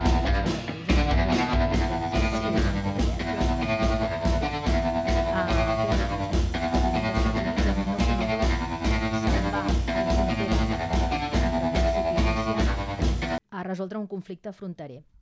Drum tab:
CC |x-x-x-x-|--------|--------|--------|
HH |--------|o-o-o-o-|o-o-o-o-|o-o-o-o-|
SD |o-o-o-o-|o-o-o-o-|o-o-o-o-|o-o-o-o-|
BD |oo--oo-o|o-o-o-o-|o-o-o-o-|o-o-o-o-|

CC |--------|--------|--------|--------|
HH |o-o-o-o-|o-o-o-o-|o-o-o-o-|o-o-o-o-|
SD |o-o-o-o-|o-o-o-o-|o-o-o-o-|o-o-o-o-|
BD |o-o-o-o-|o-o-o-o-|o-o-o-o-|o-o-o-o-|